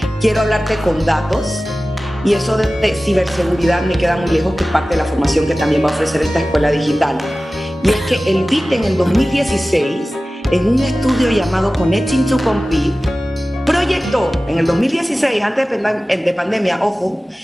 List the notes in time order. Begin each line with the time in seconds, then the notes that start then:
Already playing: G#3 C4 F4
0.02 G#1 D#3 D#4 F4 G#4 C5, kick
0.35 C4 D#5, tambourine
0.50 D#4 F4 C5
0.68 G#3, clap
1.00 G#1 C4, tambourine
1.16 D#4 F4 C5
1.33 G#2 G#3 D#5, kick
1.65 C2 D#4 F4 G#4 C5, tambourine
1.98 G#3 D#4 F4 G#4 C5, clap
2.30 C2 C4 D#4 F4 G#4 C5, tambourine
2.63 C#2 D#3 D#4 F4 G#4 C#5, kick
2.96 C#4, tambourine
3.12 D#4 F4 C#5
3.29 G#3, clap
3.61 C#2 C#4 A#4, tambourine
3.76 D#4 F4 C#5
3.94 C#3 G#3, kick
4.26 C#2 D#4 F4 G#4 C#5, tambourine
4.59 D#2 G#3 D#4 F4 G#4, clap
4.63 C#5
4.92 C#2 C#4 D#4 F4 G#4, tambourine
4.96 C#5
5.25 D#2 D#3 D#4 G4 A#4 C#5, kick
5.57 C#4 C#5, tambourine
5.74 D#4 G4 C#5
5.89 A#3, clap
6.22 D#2 C#4 A#4, tambourine
6.38 D#4 G4 C#5
6.55 D#3 A#3, kick
6.86 D#2 D#4 G4 A#4 C#5, tambourine
7.20 A#3 D#4 G4 A#4 C#5, clap
7.52 D#2 C#4 D#4 G4 A#4 C#5, tambourine
7.85 F2 D#3 D#4 F4 G#4 C5, kick
8.17 C4, tambourine
8.34 D#4 F4 C5
8.49 G#3 G#4, clap
8.82 F2 C4, tambourine
8.98 D#4 F4 C5
9.15 D#3 A#3 D#4 G4 A#4 C#5, kick
9.47 D#2 D#4 G4 A#4 C#5, tambourine
9.79 A#3 D#4 G4 A#4
9.83 C#5
10.12 C#4 D#4 G4 A#4 C#5
10.44 G#1 C4 D#4 F4 G#4 C5, kick
10.77 D#4, tambourine
10.93 D#4 F4 C5
11.10 clap
11.42 G#1, tambourine
11.59 D#4 F4 C5
11.74 G#2 D#4, kick
12.07 C2 D#4 F4 G#4 C5, tambourine
12.39 D#4 F4 G#4 C5, clap
12.71 C2 D#4 F4 G#4 C5, tambourine
13.04 C#2 C#4 D#4 F4 G#4 C#5, kick
13.36 tambourine
13.54 D#4 F4 C#5
13.68 clap
14.01 C#2 A#3, tambourine
14.18 D#4 F4 C#5
14.34 C#3, kick
14.65 C#2 D#4 F4 G#4, tambourine
14.70 C#5